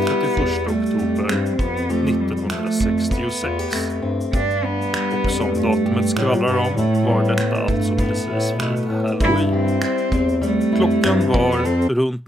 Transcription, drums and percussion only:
0.07 finger snap loud
0.07 shaker medium
0.24 shaker soft
0.37 kick medium
0.54 shaker soft
0.68 shaker medium
0.86 shaker medium
0.99 shaker soft
1.16 shaker soft
1.29 finger snap loud
1.29 shaker medium
1.46 shaker soft
1.59 kick medium
1.59 shaker soft
1.77 shaker soft
1.90 shaker medium
2.07 shaker soft
2.37 shaker soft
2.50 finger snap loud
2.50 shaker medium
2.66 shaker soft
2.81 kick medium
2.98 shaker soft
3.11 kick medium
3.11 shaker medium
3.29 shaker medium
3.59 shaker soft
3.73 finger snap loud
3.73 shaker medium
3.90 shaker soft
4.21 shaker soft
4.33 kick loud
4.33 shaker medium
4.50 shaker soft
4.82 shaker soft
4.94 finger snap loud
4.94 shaker medium
5.11 shaker soft
5.24 kick medium
5.41 shaker soft
5.55 shaker medium
5.72 shaker medium
6.02 shaker soft
6.16 finger snap loud
6.16 shaker medium
6.34 shaker medium
6.47 shaker soft
6.64 shaker medium
6.78 shaker medium
6.94 shaker soft
7.25 shaker soft
7.38 finger snap loud
7.38 shaker medium
7.55 shaker soft
7.68 kick medium
7.68 shaker soft
7.85 shaker soft
7.99 kick medium
7.99 shaker medium
8.17 shaker medium
8.46 shaker soft
8.60 finger snap loud
8.60 shaker medium
8.76 shaker medium
9.07 shaker medium
9.20 kick loud
9.20 shaker medium
9.37 shaker soft
9.68 shaker soft
9.82 finger snap loud
9.82 shaker medium
9.98 shaker soft
10.12 kick medium
10.12 shaker soft
10.29 shaker soft
10.43 shaker medium
10.61 shaker medium
10.90 shaker soft
11.03 finger snap loud
11.03 shaker medium
11.21 shaker medium
11.34 kick loud
11.52 shaker soft
11.65 shaker medium
11.82 shaker soft

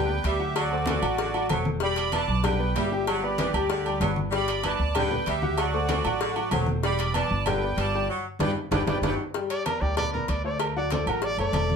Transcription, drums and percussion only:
0.08 high conga soft
0.24 cowbell medium
0.24 high conga soft
0.24 low agogo medium
0.55 cowbell loud
0.55 high conga soft
0.55 low agogo loud
0.70 high conga soft
0.86 cowbell medium
0.86 high conga loud
0.86 low agogo medium
1.03 low agogo loud
1.18 cowbell loud
1.18 high conga soft
1.33 high conga soft
1.33 low agogo medium
1.49 cowbell medium
1.49 high conga medium
1.49 low agogo loud
1.65 high conga loud
1.80 cowbell loud
1.80 high conga soft
1.96 cowbell medium
1.96 high conga soft
1.96 low agogo medium
2.12 cowbell medium
2.12 high conga medium
2.12 low agogo loud
2.28 high conga soft
2.44 cowbell loud
2.44 high conga soft
2.44 low conga medium
2.44 low agogo loud
2.60 high conga soft
2.76 cowbell medium
2.76 low timbale medium
2.76 low agogo medium
3.07 cowbell loud
3.07 high conga soft
3.07 low agogo loud
3.23 high conga soft
3.38 cowbell medium
3.38 high conga loud
3.38 low agogo medium
3.54 low agogo loud
3.70 cowbell loud
3.70 high conga soft
3.86 high conga soft
3.86 low agogo medium
4.01 cowbell medium
4.01 high conga medium
4.01 low timbale medium
4.01 low agogo medium
4.16 high conga medium
4.32 cowbell loud
4.32 high conga soft
4.48 cowbell medium
4.48 high conga soft
4.48 low agogo medium
4.63 cowbell medium
4.63 high conga medium
4.63 low agogo loud
4.79 high conga soft
4.95 cowbell loud
4.95 high conga soft
4.95 low conga medium
4.95 low agogo loud
5.11 high conga soft
5.11 low conga medium
5.26 cowbell medium
5.26 high conga soft
5.26 low agogo medium
5.42 high conga medium
5.57 cowbell loud
5.57 high conga soft
5.57 low agogo loud
5.73 high conga soft
5.89 cowbell medium
5.89 high conga loud
5.89 low agogo medium
6.05 low agogo loud
6.20 cowbell loud
6.20 high conga soft
6.36 high conga soft
6.36 low agogo medium
6.51 cowbell medium
6.51 high conga medium
6.51 low agogo loud
6.66 high conga medium
6.83 cowbell loud
6.83 high conga soft
6.98 cowbell medium
6.98 high conga soft
6.98 low agogo medium
7.14 cowbell medium
7.14 high conga medium
7.14 low agogo loud
7.29 high conga soft
7.46 cowbell loud
7.46 high conga soft
7.46 low conga medium
7.46 low agogo loud
7.61 high conga soft
7.78 cowbell medium
7.78 high conga soft
7.78 low agogo medium
8.40 cowbell loud
8.40 high conga loud
8.40 high timbale loud
8.72 cowbell loud
8.72 high conga loud
8.72 high timbale loud
8.87 cowbell loud
8.87 high conga loud
8.87 high timbale loud
9.03 cowbell loud
9.03 high conga loud
9.03 high timbale loud
9.34 cowbell loud
9.34 high conga soft
9.50 cowbell medium
9.50 high conga soft
9.50 low agogo medium
9.66 cowbell medium
9.66 high conga medium
9.66 low agogo loud
9.82 high conga soft
9.97 cowbell loud
9.97 high conga soft
9.97 low conga medium
9.97 low agogo loud
10.14 high conga soft
10.14 low conga medium
10.28 cowbell medium
10.28 high conga soft
10.28 low agogo medium
10.59 cowbell loud
10.59 high conga soft
10.59 low agogo loud
10.77 high conga soft
10.91 cowbell medium
10.91 high conga loud
10.91 low agogo medium
11.07 low agogo loud
11.22 cowbell loud
11.22 high conga soft
11.38 high conga soft
11.38 low agogo medium
11.53 cowbell medium
11.53 high conga medium
11.53 low agogo loud
11.70 high conga medium

